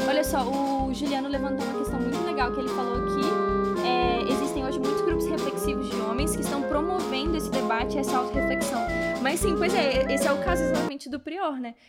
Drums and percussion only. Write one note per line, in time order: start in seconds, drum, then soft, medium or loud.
0.26 kick medium
0.26 snare soft
0.39 snare medium
0.52 snare medium
0.65 snare medium
0.79 kick medium
0.92 snare soft
1.05 snare medium
1.33 kick soft
1.33 snare soft
1.59 snare medium
1.73 snare soft
1.87 kick medium
1.99 snare soft
2.12 snare medium
2.40 kick medium
2.66 snare medium
2.81 snare soft
2.95 kick medium
3.21 snare medium
3.49 kick medium
3.63 snare soft
3.76 snare medium
4.02 kick medium
4.29 snare loud
4.42 snare medium
4.56 kick medium
4.83 snare medium
5.10 kick medium
5.37 snare medium
5.64 kick medium
5.91 snare medium
6.18 kick medium
6.45 snare medium
6.72 kick medium
6.98 snare medium
7.12 snare soft
7.26 kick medium
7.52 snare medium
7.80 kick medium
8.07 snare medium
8.22 snare soft
8.34 kick medium
8.61 snare loud
8.74 snare medium
8.87 kick medium
8.87 snare soft
9.00 snare medium
9.14 snare medium
9.28 snare medium
9.41 kick medium
9.55 snare soft
9.68 snare loud
9.94 kick medium
10.21 snare loud
10.47 kick medium
10.74 snare loud